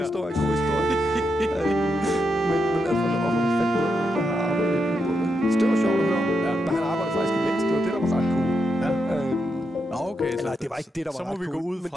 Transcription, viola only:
0, 0, Header, 1, 2, 480
1, 0, Start_track
1, 0, Key_signature, -1, "minor"
1, 0, Tempo, 851064
1, 191, Time_signature, 6, 3, 24, 8
1, 4029, Tempo, 870827
1, 5910, End_track
2, 0, Start_track
2, 0, Title_t, "Viola"
2, 0, Program_c, 0, 41
2, 925, Note_on_c, 0, 55, 47
2, 1161, Note_on_c, 0, 53, 39
2, 1170, Note_off_c, 0, 55, 0
2, 1401, Note_on_c, 0, 52, 48
2, 1410, Note_off_c, 0, 53, 0
2, 1632, Note_off_c, 0, 52, 0
2, 1636, Note_on_c, 0, 53, 58
2, 1873, Note_on_c, 0, 58, 56
2, 1881, Note_off_c, 0, 53, 0
2, 2113, Note_on_c, 0, 55, 55
2, 2122, Note_off_c, 0, 58, 0
2, 2348, Note_on_c, 0, 53, 49
2, 2356, Note_off_c, 0, 55, 0
2, 3054, Note_off_c, 0, 53, 0
2, 3057, Note_on_c, 0, 57, 68
2, 3303, Note_on_c, 0, 55, 56
2, 3312, Note_off_c, 0, 57, 0
2, 3544, Note_on_c, 0, 53, 50
2, 3553, Note_off_c, 0, 55, 0
2, 3782, Note_on_c, 0, 52, 51
2, 3790, Note_off_c, 0, 53, 0
2, 4029, Note_on_c, 0, 55, 45
2, 4037, Note_off_c, 0, 52, 0
2, 4262, Note_on_c, 0, 57, 48
2, 4270, Note_off_c, 0, 55, 0
2, 4495, Note_off_c, 0, 57, 0
2, 4499, Note_on_c, 0, 60, 54
2, 5562, Note_off_c, 0, 60, 0
2, 5910, End_track
0, 0, End_of_file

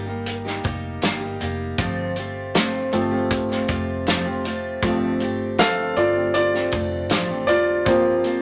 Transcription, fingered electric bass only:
0, 0, Header, 1, 2, 480
1, 0, Start_track
1, 0, Tempo, 759494
1, 1130, Time_signature, 4, 2, 24, 8
1, 5315, End_track
2, 0, Start_track
2, 0, Title_t, "Fingered electric bass"
2, 0, Program_c, 0, 33
2, 0, Note_on_c, 0, 31, 84
2, 385, Note_off_c, 0, 31, 0
2, 409, Note_on_c, 0, 29, 87
2, 633, Note_off_c, 0, 29, 0
2, 656, Note_on_c, 0, 31, 92
2, 876, Note_off_c, 0, 31, 0
2, 895, Note_on_c, 0, 29, 86
2, 1116, Note_off_c, 0, 29, 0
2, 1128, Note_on_c, 0, 31, 96
2, 1824, Note_off_c, 0, 31, 0
2, 1857, Note_on_c, 0, 31, 84
2, 2308, Note_off_c, 0, 31, 0
2, 2331, Note_on_c, 0, 29, 71
2, 3025, Note_off_c, 0, 29, 0
2, 3052, Note_on_c, 0, 31, 97
2, 3745, Note_off_c, 0, 31, 0
2, 3771, Note_on_c, 0, 31, 90
2, 4225, Note_off_c, 0, 31, 0
2, 4252, Note_on_c, 0, 29, 79
2, 4489, Note_off_c, 0, 29, 0
2, 4489, Note_on_c, 0, 33, 88
2, 4729, Note_off_c, 0, 33, 0
2, 4729, Note_on_c, 0, 29, 73
2, 4970, Note_off_c, 0, 29, 0
2, 4970, Note_on_c, 0, 31, 97
2, 5315, Note_off_c, 0, 31, 0
2, 5315, End_track
0, 0, End_of_file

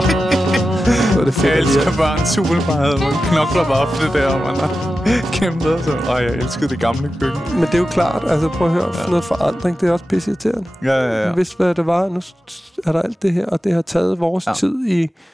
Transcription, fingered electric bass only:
0, 0, Header, 1, 3, 480
1, 0, Start_track
1, 0, Tempo, 531444
1, 40, Time_signature, 4, 2, 24, 8
1, 13434, End_track
2, 0, Start_track
2, 0, Title_t, "Fingered electric bass"
2, 0, Program_c, 0, 33
2, 44, Note_on_c, 0, 36, 85
2, 149, Note_off_c, 0, 36, 0
2, 281, Note_on_c, 0, 42, 90
2, 676, Note_off_c, 0, 42, 0
2, 766, Note_on_c, 0, 36, 79
2, 889, Note_on_c, 0, 48, 75
2, 903, Note_off_c, 0, 36, 0
2, 1177, Note_off_c, 0, 48, 0
2, 1242, Note_on_c, 0, 36, 82
2, 1834, Note_off_c, 0, 36, 0
2, 1961, Note_on_c, 0, 34, 86
2, 2066, Note_off_c, 0, 34, 0
2, 2206, Note_on_c, 0, 41, 89
2, 2597, Note_off_c, 0, 41, 0
2, 2675, Note_on_c, 0, 34, 84
2, 2814, Note_on_c, 0, 46, 78
2, 2828, Note_off_c, 0, 34, 0
2, 3098, Note_off_c, 0, 46, 0
2, 3157, Note_on_c, 0, 34, 80
2, 3749, Note_off_c, 0, 34, 0
2, 3876, Note_on_c, 0, 36, 91
2, 3981, Note_off_c, 0, 36, 0
2, 4099, Note_on_c, 0, 42, 91
2, 4500, Note_off_c, 0, 42, 0
2, 4595, Note_on_c, 0, 36, 78
2, 4715, Note_on_c, 0, 48, 78
2, 4728, Note_off_c, 0, 36, 0
2, 5006, Note_off_c, 0, 48, 0
2, 5061, Note_on_c, 0, 36, 79
2, 5659, Note_off_c, 0, 36, 0
2, 5789, Note_on_c, 0, 34, 88
2, 5896, Note_off_c, 0, 34, 0
2, 6015, Note_on_c, 0, 41, 83
2, 6417, Note_off_c, 0, 41, 0
2, 6507, Note_on_c, 0, 34, 76
2, 6638, Note_on_c, 0, 46, 77
2, 6651, Note_off_c, 0, 34, 0
2, 6927, Note_off_c, 0, 46, 0
2, 6982, Note_on_c, 0, 34, 82
2, 7580, Note_off_c, 0, 34, 0
2, 7714, Note_on_c, 0, 36, 88
2, 7820, Note_off_c, 0, 36, 0
2, 7944, Note_on_c, 0, 42, 85
2, 8343, Note_off_c, 0, 42, 0
2, 8435, Note_on_c, 0, 36, 81
2, 8544, Note_on_c, 0, 48, 76
2, 8557, Note_off_c, 0, 36, 0
2, 8839, Note_off_c, 0, 48, 0
2, 8913, Note_on_c, 0, 36, 81
2, 9507, Note_off_c, 0, 36, 0
2, 9632, Note_on_c, 0, 34, 85
2, 9739, Note_off_c, 0, 34, 0
2, 9876, Note_on_c, 0, 41, 86
2, 10271, Note_off_c, 0, 41, 0
2, 10355, Note_on_c, 0, 34, 73
2, 10487, Note_on_c, 0, 46, 71
2, 10501, Note_off_c, 0, 34, 0
2, 10774, Note_off_c, 0, 46, 0
2, 10835, Note_on_c, 0, 34, 80
2, 11430, Note_off_c, 0, 34, 0
2, 11556, Note_on_c, 0, 36, 78
2, 11663, Note_off_c, 0, 36, 0
2, 11790, Note_on_c, 0, 42, 86
2, 12189, Note_off_c, 0, 42, 0
2, 12274, Note_on_c, 0, 36, 69
2, 12400, Note_on_c, 0, 48, 77
2, 12414, Note_off_c, 0, 36, 0
2, 12692, Note_off_c, 0, 48, 0
2, 12761, Note_on_c, 0, 36, 77
2, 13355, Note_off_c, 0, 36, 0
2, 13434, End_track
3, 0, Start_track
3, 0, Title_t, "Muted fingered electric bass strokes"
3, 172, Note_on_c, 9, 29, 35
3, 262, Note_off_c, 9, 29, 0
3, 2105, Note_on_c, 9, 29, 36
3, 2195, Note_off_c, 9, 29, 0
3, 4003, Note_on_c, 9, 29, 35
3, 4093, Note_off_c, 9, 29, 0
3, 13434, End_track
0, 0, End_of_file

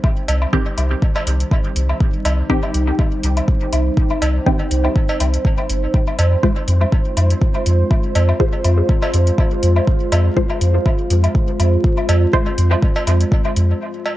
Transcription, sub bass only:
0, 0, Header, 1, 2, 480
1, 0, Start_track
1, 0, Tempo, 491803
1, 37, Time_signature, 4, 2, 24, 8
1, 13824, End_track
2, 0, Start_track
2, 0, Title_t, "Sub bass"
2, 0, Program_c, 0, 38
2, 277, Note_on_c, 0, 36, 97
2, 448, Note_off_c, 0, 36, 0
2, 757, Note_on_c, 0, 36, 100
2, 927, Note_off_c, 0, 36, 0
2, 1237, Note_on_c, 0, 36, 101
2, 1407, Note_off_c, 0, 36, 0
2, 1716, Note_on_c, 0, 36, 88
2, 1887, Note_off_c, 0, 36, 0
2, 2198, Note_on_c, 0, 36, 101
2, 2368, Note_off_c, 0, 36, 0
2, 2676, Note_on_c, 0, 36, 105
2, 2847, Note_off_c, 0, 36, 0
2, 3156, Note_on_c, 0, 36, 95
2, 3327, Note_off_c, 0, 36, 0
2, 3637, Note_on_c, 0, 36, 88
2, 3808, Note_off_c, 0, 36, 0
2, 4117, Note_on_c, 0, 36, 98
2, 4288, Note_off_c, 0, 36, 0
2, 4597, Note_on_c, 0, 36, 105
2, 4768, Note_off_c, 0, 36, 0
2, 5077, Note_on_c, 0, 36, 97
2, 5248, Note_off_c, 0, 36, 0
2, 5558, Note_on_c, 0, 31, 98
2, 5728, Note_off_c, 0, 31, 0
2, 6037, Note_on_c, 0, 41, 102
2, 6208, Note_off_c, 0, 41, 0
2, 6517, Note_on_c, 0, 41, 100
2, 6687, Note_off_c, 0, 41, 0
2, 6997, Note_on_c, 0, 41, 99
2, 7168, Note_off_c, 0, 41, 0
2, 7478, Note_on_c, 0, 41, 90
2, 7648, Note_off_c, 0, 41, 0
2, 7957, Note_on_c, 0, 41, 96
2, 8128, Note_off_c, 0, 41, 0
2, 8437, Note_on_c, 0, 41, 104
2, 8608, Note_off_c, 0, 41, 0
2, 8918, Note_on_c, 0, 41, 98
2, 9088, Note_off_c, 0, 41, 0
2, 9398, Note_on_c, 0, 41, 90
2, 9568, Note_off_c, 0, 41, 0
2, 9877, Note_on_c, 0, 41, 95
2, 10048, Note_off_c, 0, 41, 0
2, 10357, Note_on_c, 0, 41, 102
2, 10528, Note_off_c, 0, 41, 0
2, 10837, Note_on_c, 0, 41, 102
2, 11008, Note_off_c, 0, 41, 0
2, 11317, Note_on_c, 0, 41, 87
2, 11488, Note_off_c, 0, 41, 0
2, 11797, Note_on_c, 0, 41, 100
2, 11968, Note_off_c, 0, 41, 0
2, 12278, Note_on_c, 0, 41, 107
2, 12448, Note_off_c, 0, 41, 0
2, 12757, Note_on_c, 0, 41, 89
2, 12928, Note_off_c, 0, 41, 0
2, 13238, Note_on_c, 0, 41, 95
2, 13408, Note_off_c, 0, 41, 0
2, 13824, End_track
0, 0, End_of_file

